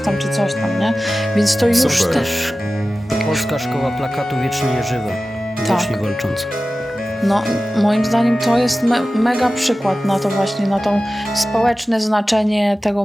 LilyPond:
<<
  \new Staff \with { instrumentName = "Recorder" } { \time 4/4 \key cis \minor \tempo 4 = 63 cis''2. e''8 fis''8~ | fis''4 e''8 dis''8 cis''8 b'8 cis''4 | dis''4 gis'8 a'8 gis'8 r8 gis''8 a''8 | }
  \new Staff \with { instrumentName = "Harpsichord" } { \time 4/4 \key cis \minor r4 <gis e' gis'>4 r4 <gis e' gis'>4 | r8 <gis e' gis'>4 <gis e' gis'>8 r8 <gis e' gis'>4 <gis e' gis'>8 | r8 <gis dis' gis'>4 <gis dis' gis'>8 r8 <gis cis' e'>4 <gis cis' e'>8 | }
  \new Staff \with { instrumentName = "Harpsichord" } { \clef bass \time 4/4 \key cis \minor cis8 a,8 gis,8 fis,8 e,8 gis,8 a,8 b,8 | cis4 a,4 cis4 a,4 | bis,4 bis4 cis4 cis,4 | }
  \new Staff \with { instrumentName = "Cello" } { \clef bass \time 4/4 \key cis \minor cis8 a,8 gis,8 fis,8 e,8 gis,8 a,8 b,8 | cis4 a,4 cis4 a,4 | bis,4 bis4 cis4 cis,4 | }
>>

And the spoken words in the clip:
tam, czy coś tam, nie? Więc to już Super. Też polska szkoła plakatu wiecznie żywa, Tak. wiecznie walcząca. No, moim zdaniem to jest me mega przykład na to właśnie, na to społeczne znaczenie tego